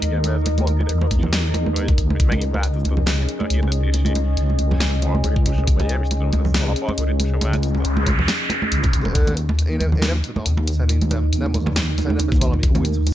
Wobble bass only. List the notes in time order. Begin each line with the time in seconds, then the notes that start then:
0.02 D#2
0.89 E2
1.80 D#2
2.06 D2
2.20 C#2
2.85 C#2
3.50 C#2
4.37 C#2
5.24 C#2
5.68 C#2
6.33 C#2
6.98 C#2
7.85 C#2
8.72 C#2
9.15 D#2
9.81 D#2
10.46 D#2
11.33 D#2
12.20 D#2